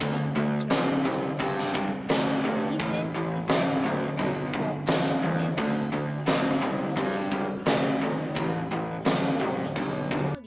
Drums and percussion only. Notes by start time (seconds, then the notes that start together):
0.01 kick, open hi-hat
0.71 snare, open hi-hat
1.40 kick, open hi-hat
1.58 snare
1.75 kick
2.10 snare, open hi-hat
2.27 snare
2.80 kick, open hi-hat
3.49 snare, open hi-hat
4.19 kick, open hi-hat
4.54 kick
4.88 snare, open hi-hat
5.58 kick, open hi-hat
6.28 snare, open hi-hat
6.97 kick, open hi-hat
7.32 kick
7.66 snare, open hi-hat
8.36 kick, open hi-hat
9.06 snare, open hi-hat
9.76 kick, open hi-hat
10.11 kick